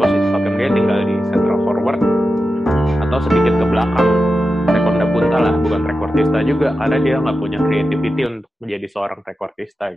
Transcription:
X:1
M:4/4
L:1/16
Q:1/4=88
K:Gm
V:1 name="Grand piano"
d12- d2 z2 | z4 A4 c4 d3 B | A12 z4 |]
V:2 name="Grand piano"
G,,4 [G,B,A]4 [G,B,A]4 [G,B,A]4 | D,,4 [F,A,]4 [F,A,A]4 [F,A,A]4 | E,,4 [E,CA]4 [E,CA]4 [E,CA]4 |]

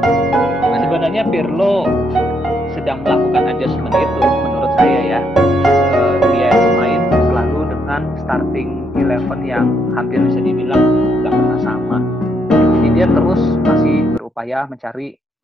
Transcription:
X:1
M:3/4
L:1/8
Q:1/4=102
K:Ebm
V:1 name="Grand piano"
[Bf] [ca] [Bg]3 z | [Ge] [Bg] [Bf]2 [Ge] [Bg]- | [Bg] [db] [da]2 [Bg]2 | [Fd] [Af] [Ge] [Fd] [Bf]2 |
[Ge]4 z2 | [^F,^C]2 [^D,F,=B,]2 [F,C]2 | [^F,^D]2 [^CD^F]3 z | [G,B,E]2 [F,G,D]2 [G,B,E]2 |]
V:2 name="Grand piano" clef=bass
[G,,,G,,B,,F,G,]4 [F,G,B,]2 | [E,,,E,,]4 [E,G,D]2 | [E,,,E,,]4 [E,G,D]2 | [G,,,G,,]4 [F,G,B,]2 |
[E,,,E,,]4 [G,DEF]2 | [=B,,,=B,,] ^F, B,, F, B,, F, | [=B,,,=B,,] ^F, B,, F, B,, F, | [E,,,E,,] B,, E, B, B,, G, |]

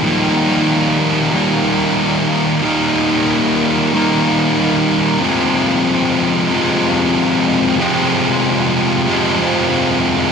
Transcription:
X:1
M:4/4
L:1/8
Q:1/4=93
K:Fm
V:1 name="Distorted electric guitar" clef=bass
[E,G,B,E]4 [E,G,B,E]4 | [E,G,B,E]4 [E,G,B,E]4 | [F,,C,F,A,C]4 [F,,C,F,A,C]4 | [F,,C,F,A,C]4 [F,,C,F,A,C]4 |]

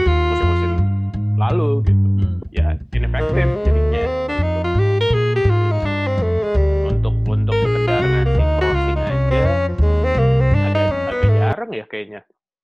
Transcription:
X:1
M:4/4
L:1/8
Q:"Swing" 1/4=166
K:Eblyd
V:1 name="Tenor saxophone"
F4 z4 | z8 | [K:Bb] z E, F, _A, =A, B, C D | E F G B _A G F E |
D C A, _A, G,2 z2 | z B _A F _G B, E G | F E _D C D F, _A, C | B, C D E _D _C A, _A, |]
V:2 name="Upright bass" clef=bass
E,,2 F,,2 G,,2 _A,,2 | A,,2 G,,2 F,, z E,, z | [K:Bb] B,,,2 C,, z D,,2 E,,2 | F,,2 _A,,2 B,,2 A,,2 |
G,,2 F,, z D,,2 A,,,2 | _A,,,2 B,,,2 C,,2 D,,2 | _D,,2 C,,2 F,,2 E,,2 | C,,2 G,,2 F,, z _A,,2 |]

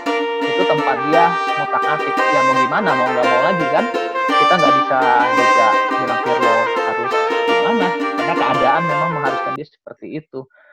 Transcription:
X:1
M:3/4
L:1/16
Q:1/4=170
K:Bb
V:1 name="Cavaquinho"
[DBdf]2 z2 [DBdf]2 [DBdf]2 [DBdf]2 z2 | [GBeg]2 z2 [GBeg]2 z2 [GBeg]2 [GBeg]2 | [EGce]2 z2 [EGce]2 z2 [EGce]2 [EGce]2 | [FBcf]2 z2 [FBcf]2 [FBcf]2 [FAcf]2 z2 |
[DBdg]2 z2 [DBdg]2 z2 [DBdg]2 [DBdg]2 | [EGce]2 z2 [EGce]2 [EGce]2 [EGce]2 [EGce]2 | [FAce]2 z2 [FAce]2 z2 [FAce]2 [FAce]2 | [DBdf]2 z2 [DBdf]2 [DBdf]2 [DBdf]2 [DBdf]2 |
[FAcf]2 z2 [FAcf]2 z2 [FAcf]2 z2 |]
V:2 name="Trumpet"
B4 B4 A2 G2- | G6 G6 | c4 c2 G B c2 A B | c6 z4 c2 |
d3 d3 G2 B2 c2- | c6 G4 B2 | c3 B A3 G A2 B2- | B6 G2 F2 d2- |
d2 c4 A2 G4 |]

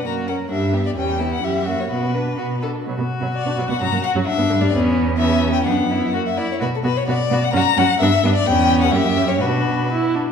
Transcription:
X:1
M:2/4
L:1/16
Q:1/4=129
K:Bm
V:1 name="Violin"
^a2 f2 e3 d | g3 f e3 c | B6 z2 | z4 d3 f |
^a2 f2 e3 d | z4 e3 g | f4 z e d c | B A B c d3 f |
^a2 f2 e3 d | g3 f e3 c | B6 z2 |]
V:2 name="Violin"
F2 ^A2 D2 G2 | C2 E2 G2 F2 | F2 B2 F2 A2 | F8- |
F4 D4 | C4 C4 | D2 E2 F2 E2 | F2 F2 F2 F2 |
F2 F2 D2 D2 | C4 G4 | F6 z2 |]
V:3 name="Viola"
^A,2 C2 G,2 B,2 | G,2 B,2 G,2 ^A,2 | B,2 D2 B,2 D2 | F, B, z F, z D F, B, |
F, ^A, z F, z B, D, G, | B,4 B,4 | B,4 ^A,2 z2 | B,2 B,2 B,2 B,2 |
C2 C2 B,2 B,2 | B,4 ^A,2 C2 | D4 E2 D2 |]
V:4 name="Cello" clef=bass
F,,4 G,,4 | E,,4 F,,4 | B,,4 B,,4 | B,, B,, z B,, z B,, B,, B,, |
F,, F,, z F,, z G,, G,, G,, | E,,8 | F,,6 z2 | B,,2 B,,2 B,,2 B,,2 |
F,,2 F,,2 G,,2 G,,2 | E,,4 F,,4 | B,,6 z2 |]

